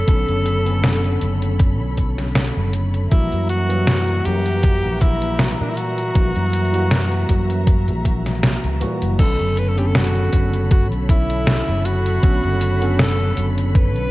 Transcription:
0.00 1.94 A4 loud
0.00 3.08 A4 medium
0.00 3.08 C#5 medium
0.00 3.08 B5 medium
0.07 0.24 B1 loud
0.07 0.61 D3 medium
0.07 0.62 B3 medium
0.07 0.62 C#4 medium
0.07 0.62 A4 medium
0.07 kick loud
0.07 closed hi-hat medium
0.28 1.16 F#1 medium
0.28 closed hi-hat soft
0.46 closed hi-hat medium
0.65 3.07 D3 medium
0.65 3.07 B3 medium
0.65 3.08 C#4 medium
0.65 3.08 A4 loud
0.65 closed hi-hat soft
0.84 snare loud
0.84 closed hi-hat medium
1.04 closed hi-hat soft
1.21 1.81 F#1 medium
1.21 closed hi-hat medium
1.42 closed hi-hat soft
1.59 kick loud
1.59 closed hi-hat medium
1.81 2.49 B1 medium
1.97 kick medium
1.97 closed hi-hat medium
2.18 snare soft
2.18 closed hi-hat medium
2.35 snare loud
2.35 closed hi-hat medium
2.57 3.06 F#1 medium
2.73 closed hi-hat medium
2.94 closed hi-hat soft
3.11 3.28 A#1 medium
3.11 3.65 E3 medium
3.11 9.15 E3 medium
3.11 3.65 G3 medium
3.11 3.65 A#3 medium
3.11 3.47 E4 loud
3.11 3.66 F#4 medium
3.11 9.15 E5 medium
3.11 6.12 F#5 medium
3.11 9.15 A#5 medium
3.11 kick loud
3.11 closed hi-hat medium
3.32 4.19 F#2 medium
3.32 closed hi-hat soft
3.49 4.27 F#4 loud
3.49 closed hi-hat medium
3.69 6.11 E3 loud
3.69 6.12 F#3 loud
3.69 6.11 G3 medium
3.69 6.12 A#3 medium
3.69 closed hi-hat medium
3.87 snare loud
3.87 closed hi-hat medium
4.08 closed hi-hat soft
4.25 4.86 F#2 medium
4.25 5.03 G4 loud
4.25 closed hi-hat medium
4.46 closed hi-hat medium
4.63 kick loud
4.63 closed hi-hat medium
4.84 5.53 A#1 medium
5.01 5.43 E4 loud
5.01 kick loud
5.01 closed hi-hat medium
5.22 closed hi-hat medium
5.39 5.53 F#4 medium
5.39 snare loud
5.39 closed hi-hat medium
5.52 5.63 E4 medium
5.60 6.09 A#2 medium
5.60 5.71 D4 medium
5.69 5.78 E4 medium
5.77 8.43 F#4 loud
5.77 closed hi-hat medium
5.98 closed hi-hat soft
6.14 6.31 A#1 loud
6.14 6.69 E3 medium
6.14 6.69 G3 medium
6.14 6.69 A#3 medium
6.14 6.70 F#4 medium
6.14 kick loud
6.14 closed hi-hat medium
6.36 7.23 F#2 medium
6.36 closed hi-hat soft
6.53 closed hi-hat medium
6.73 8.77 E3 medium
6.73 8.78 G3 medium
6.73 8.78 A#3 medium
6.73 8.79 F#4 loud
6.73 closed hi-hat medium
6.91 snare loud
6.91 closed hi-hat medium
7.12 closed hi-hat soft
7.29 7.89 F#2 medium
7.29 kick medium
7.29 closed hi-hat medium
7.50 closed hi-hat medium
7.67 kick loud
7.67 closed hi-hat medium
7.88 8.56 A#1 medium
7.88 closed hi-hat soft
8.05 kick medium
8.05 closed hi-hat medium
8.26 snare soft
8.26 closed hi-hat medium
8.43 snare loud
8.43 closed hi-hat medium
8.64 8.83 C#2 medium
8.64 closed hi-hat soft
8.80 8.97 A#2 medium
8.80 8.99 E3 medium
8.80 8.99 G3 medium
8.80 8.99 A#3 medium
8.80 9.00 F#4 loud
8.80 closed hi-hat medium
9.02 9.15 F#1 medium
9.02 closed hi-hat medium
9.18 9.35 B1 loud
9.18 9.72 D3 medium
9.18 9.73 B3 medium
9.18 9.73 C#4 medium
9.18 9.60 A4 loud
9.18 14.10 A4 medium
9.18 9.73 A4 medium
9.18 14.10 C#5 medium
9.18 14.10 B5 medium
9.18 kick loud
9.18 closed hi-hat medium
9.18 crash loud
9.40 10.27 F#1 medium
9.40 closed hi-hat soft
9.57 9.70 B4 medium
9.57 closed hi-hat medium
9.69 9.80 A4 medium
9.76 12.18 D3 medium
9.76 12.19 B3 medium
9.76 12.19 C#4 medium
9.76 9.88 G4 medium
9.76 12.20 A4 loud
9.76 closed hi-hat medium
9.87 9.95 A4 medium
9.95 10.67 F#4 medium
9.95 snare loud
9.95 closed hi-hat medium
10.16 closed hi-hat soft
10.33 10.92 F#1 loud
10.33 kick medium
10.33 closed hi-hat loud
10.53 closed hi-hat medium
10.71 10.88 F#4 medium
10.71 kick loud
10.71 closed hi-hat medium
10.92 11.60 B1 medium
10.92 closed hi-hat soft
11.09 11.87 E4 loud
11.09 kick loud
11.09 closed hi-hat loud
11.30 closed hi-hat medium
11.47 snare loud
11.47 closed hi-hat medium
11.68 12.17 F#1 medium
11.68 closed hi-hat soft
11.85 13.01 F#4 loud
11.85 closed hi-hat loud
12.06 closed hi-hat medium
12.22 12.39 B1 loud
12.22 12.77 D3 medium
12.22 12.77 B3 medium
12.22 12.77 C#4 medium
12.22 12.77 A4 medium
12.22 kick loud
12.22 closed hi-hat medium
12.44 13.31 F#1 medium
12.44 closed hi-hat soft
12.61 closed hi-hat loud
12.81 14.10 D3 medium
12.81 14.10 B3 medium
12.81 14.10 C#4 medium
12.81 14.10 A4 loud
12.81 closed hi-hat medium
12.99 13.49 A4 loud
12.99 snare loud
12.99 closed hi-hat medium
13.20 closed hi-hat soft
13.37 13.96 F#1 medium
13.37 closed hi-hat loud
13.58 closed hi-hat medium
13.75 14.10 B4 loud
13.75 kick loud
13.75 closed hi-hat medium
13.96 14.10 B1 medium
13.96 closed hi-hat soft

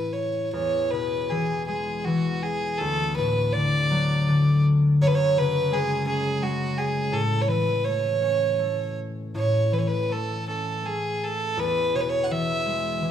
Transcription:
0.00 0.57 A2 medium
0.00 0.57 E3 soft
0.00 1.89 C#4 soft
0.00 1.98 E4 soft
0.00 0.14 B4 medium
0.12 0.52 C#5 medium
0.53 2.86 E2 soft
0.53 0.92 C#5 medium
0.91 2.86 B2 soft
0.91 1.31 B4 medium
1.30 2.06 E3 soft
1.30 1.66 G#4 medium
1.67 2.86 G#3 soft
1.67 2.06 G#4 medium
2.04 2.86 E3 soft
2.04 2.44 F#4 medium
2.42 2.79 G#4 medium
2.78 5.05 D2 medium
2.78 3.16 A4 medium
3.16 3.59 A2 soft
3.16 3.54 B4 medium
3.53 4.27 D3 soft
3.53 4.64 D5 medium
3.91 4.33 F#3 soft
4.29 5.05 D3 soft
5.01 7.17 F#2 medium
5.01 5.09 C#5 medium
5.07 5.16 B4 medium
5.15 5.39 C#5 medium
5.37 7.17 C#3 soft
5.37 5.75 B4 medium
5.71 6.41 G#3 medium
5.71 6.06 G#4 medium
6.06 8.21 C#4 medium
6.06 6.44 G#4 medium
6.42 7.17 G#3 medium
6.42 6.79 F#4 medium
6.78 7.15 G#4 medium
7.12 9.33 A2 medium
7.12 7.43 A4 medium
7.41 7.50 C#5 medium
7.47 9.71 E3 soft
7.47 7.86 B4 medium
7.84 8.59 A3 soft
7.84 8.99 C#5 medium
8.21 10.47 C#4 soft
8.60 10.09 A3 soft
9.35 11.63 A2 medium
9.35 9.75 C#5 medium
9.72 11.63 E3 soft
9.72 9.80 B4 medium
9.78 9.89 C#5 medium
9.87 10.13 B4 medium
10.09 10.85 A3 soft
10.09 10.47 A4 medium
10.48 13.11 C#4 soft
10.48 10.87 A4 medium
10.85 12.72 A3 soft
10.85 11.25 G#4 medium
11.24 11.61 A4 medium
11.57 13.11 E2 medium
11.57 11.97 B4 medium
11.94 13.11 B2 soft
11.94 12.02 C#5 medium
12.01 12.11 B4 medium
12.10 12.25 C#5 medium
12.23 12.33 F#5 medium
12.31 13.01 E3 soft
12.31 13.11 E5 medium
12.66 13.11 G#3 soft
13.02 13.11 E3 soft

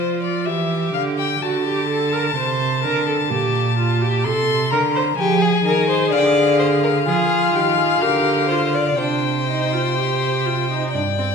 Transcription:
0.00 0.48 F3 medium
0.00 0.48 F4 medium
0.00 0.22 C5 medium
0.23 0.47 D5 medium
0.46 0.94 E3 medium
0.46 1.41 G4 medium
0.46 0.93 E5 medium
0.94 1.41 D3 medium
0.94 1.02 F5 medium
1.18 1.44 G5 medium
1.42 2.35 D3 medium
1.42 1.65 F#4 medium
1.42 4.25 A5 medium
1.65 1.88 G4 medium
1.89 2.14 A4 medium
2.12 2.36 A#4 medium
2.36 2.86 C3 medium
2.36 2.83 C5 medium
2.83 3.32 D3 medium
2.83 3.06 A#4 medium
3.07 3.15 A4 medium
3.31 4.27 A#2 medium
3.31 3.77 G4 medium
3.78 4.03 F4 medium
4.01 4.26 G4 medium
4.24 4.73 C3 medium
4.24 4.71 A4 medium
4.24 4.73 C6 medium
4.71 5.18 D3 medium
4.71 4.80 A#4 medium
4.71 5.17 A#5 medium
4.95 5.03 C5 medium
5.18 5.64 F3 medium
5.18 5.44 G4 medium
5.18 7.03 G#4 medium
5.18 6.13 G#5 medium
5.42 5.65 G#4 medium
5.65 6.14 D#3 medium
5.65 5.89 A#4 medium
5.90 6.11 C5 medium
6.12 7.08 D3 medium
6.12 6.58 D5 medium
6.12 6.20 F5 medium
6.18 6.27 G5 medium
6.26 8.98 F5 medium
6.59 6.67 C5 medium
6.84 6.92 A#4 medium
7.07 7.54 F3 medium
7.07 8.03 F4 medium
7.07 7.57 G#4 medium
7.55 8.01 D#3 medium
7.55 7.78 G4 medium
7.78 8.03 G#4 medium
8.02 8.97 D3 medium
8.02 8.52 G4 medium
8.02 8.48 A#4 medium
8.49 8.98 F4 medium
8.49 8.76 C5 medium
8.75 8.99 D5 medium
8.98 10.95 C3 medium
8.98 9.46 D4 medium
8.98 10.92 C5 medium
8.98 10.89 G5 medium
9.47 9.74 D#4 medium
9.72 9.96 F4 medium
9.97 10.47 G4 medium
10.45 10.69 F4 medium
10.69 10.93 D#4 medium
10.92 11.34 G2 medium
10.92 11.02 D4 medium
10.92 11.34 D5 medium
10.92 11.34 G5 medium
11.18 11.26 C4 medium

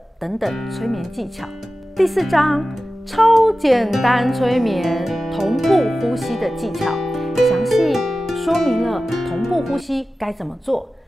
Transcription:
0.45 1.04 C3 medium
0.45 1.96 G3 medium
1.04 muted nylon-string guitar stroke medium
1.38 2.22 D4 soft
1.63 muted nylon-string guitar stroke medium
1.97 2.20 G3 medium
2.19 2.76 C3 medium
2.19 3.69 G3 soft
2.77 muted nylon-string guitar stroke soft
3.13 3.90 D4 soft
3.36 muted nylon-string guitar stroke medium
3.72 4.28 G3 medium
3.93 4.51 C3 medium
3.93 5.06 C4 loud
4.29 7.38 G3 soft
4.51 5.07 E3 soft
4.84 5.62 E4 medium
5.06 5.62 E3 medium
5.06 5.39 D4 medium
5.40 5.57 D4 medium
5.59 5.99 D4 medium
5.63 6.23 C3 medium
5.63 6.21 E4 medium
6.00 7.13 D4 soft
6.22 6.78 E3 medium
6.22 6.74 G4 medium
6.74 6.80 F4 medium
6.79 7.34 E3 medium
6.79 7.37 G4 medium
7.14 7.35 D4 soft
7.35 7.94 C3 medium
7.35 7.71 B4 loud
7.71 7.94 A4 loud
7.94 8.49 F3 medium
7.94 8.52 G4 medium
8.29 9.10 F4 medium
8.51 9.06 F3 medium
8.51 9.11 E4 medium
9.08 9.67 C3 medium
9.08 9.80 F4 medium
9.44 9.80 A#3 soft
9.66 9.80 F3 soft

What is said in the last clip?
等等催眠技巧。第四章。超简单催眠同步呼吸的技巧，详细说明了同步呼吸该怎么做，